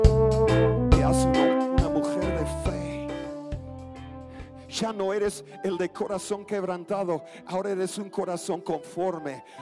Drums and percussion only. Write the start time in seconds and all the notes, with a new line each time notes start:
0.04 kick, closed hi-hat
0.31 closed hi-hat
0.48 closed hi-hat
0.92 kick, cross-stick, closed hi-hat
1.18 closed hi-hat
1.34 closed hi-hat
1.61 closed hi-hat
1.78 kick, closed hi-hat
2.04 closed hi-hat
2.22 closed hi-hat
2.65 kick, cross-stick, closed hi-hat
2.91 closed hi-hat
3.08 cross-stick, open hi-hat
3.52 kick, closed hi-hat
3.79 closed hi-hat
3.96 closed hi-hat
4.21 closed hi-hat
4.40 kick, cross-stick, closed hi-hat
4.66 closed hi-hat
4.82 closed hi-hat
5.26 kick, closed hi-hat
5.52 closed hi-hat
5.70 closed hi-hat
5.95 closed hi-hat
6.13 kick, cross-stick, closed hi-hat
6.39 closed hi-hat
6.56 open hi-hat